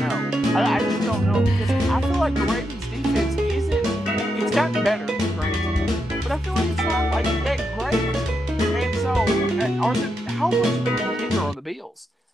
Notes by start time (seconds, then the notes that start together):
0.09 C#3 G#3 B3 C#4 D#4 F4, ride
0.32 C#4 C#5, ride
0.43 A#2 G#3 C#4 D#4 G#4 B4, snare, hi-hat pedal, ride
0.65 ride
0.77 G#2 B3 B4, snare
0.89 snare
1.00 snare
1.11 G2, floor tom, hi-hat pedal
1.22 floor tom
1.34 A#3 A#4, floor tom
1.45 F#2, kick, crash
1.68 C4 C5, ride
1.79 D#2, snare, hi-hat pedal, ride
2.02 C#4 C#5, ride
2.13 C#2, ride
2.35 G#3 A#3 C#4 D#4 F#4, snare, ride
2.47 G#1, snare, hi-hat pedal, ride
2.70 ride
2.81 A#1, ride
2.93 snare
3.04 C#4, snare, ride
3.14 C#2 E4, snare, hi-hat pedal, ride
3.38 G#4, ride
3.48 D#2 G4, ride
3.71 D#2 A#4, kick, ride
3.83 G2 C#5, snare, hi-hat pedal, ride
4.06 G#3 B3 D#4 F#4 A#4 E5, ride
4.17 G#2 F5, ride
4.40 G#4, ride
4.51 A#2 B4, snare, hi-hat pedal, ride
4.74 G#3 B3 D#4 F#4 A#4 D#5, ride
4.85 G#2 F5, ride
5.08 B4, ride
5.18 F#2, snare, hi-hat pedal, ride
5.41 G3 D4 E4 F#4 C#5, kick, ride
5.53 E2, ride
5.75 kick, ride
5.86 D2, snare, hi-hat pedal, ride
5.98 B1
6.10 G1 A3 C#4 E4 G4 B4, ride
6.21 C#2, ride
6.44 ride
6.54 E2, snare, hi-hat pedal, ride
6.78 A3 D4 E4 F#4 D5 G5, ride
6.89 D2 F#5, ride
7.12 D5, ride
7.23 C#2 A3 D4 E4 F#4 C#5 E5, snare, hi-hat pedal, ride
7.46 C#5, ride
7.57 A1 D5, ride
7.80 F#4, ride
7.90 B1 A3 D4 E4 F#4 A4 C#5, snare, hi-hat pedal, ride
8.13 C#5, snare, ride
8.24 C#2, ride
8.29 B4
8.47 D#4, ride
8.59 E2 G#3 C#4 D#4 E4 G#4 B4, snare, hi-hat pedal, ride
8.81 B4, ride
8.93 F#2 A#4, snare, ride
9.15 B4, kick, ride
9.27 G2 G3 C#4 E4 F#4 G4 C#5, snare, hi-hat pedal, ride
9.49 F4, ride
9.60 B2, ride
9.65 F#4
9.83 B3, ride
9.94 G#2, snare, hi-hat pedal, ride
10.17 ride
10.27 A#2, ride
10.51 A#4, snare, ride
10.62 B2 C#5, snare, hi-hat pedal, ride
10.86 G#3 B3 D#4 F#4 A#4 B4, ride
10.96 G#2 D#5, ride
11.19 ride
11.30 F#2, snare, hi-hat pedal, ride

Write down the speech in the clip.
know. I, I just don't know because I feel like the Ravens defense isn't it's gotten better, granted, but I feel like it's not like that great. And so uh, are the how much of a contender are the Bills?